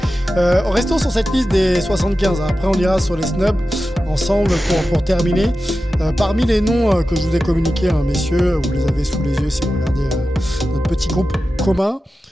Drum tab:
HH |-x-x-x-x|-x-x-x-x|-x-x-x-x|-x-x-x-x|
SD |--------|--------|--------|------r-|
BD |o-o-o-o-|o-o-o-o-|o-o-o-o-|o-o-o-o-|

HH |-x-x-x-x|-x-x-x-x|
SD |------r-|------r-|
BD |o-o-o-o-|o-o-o-o-|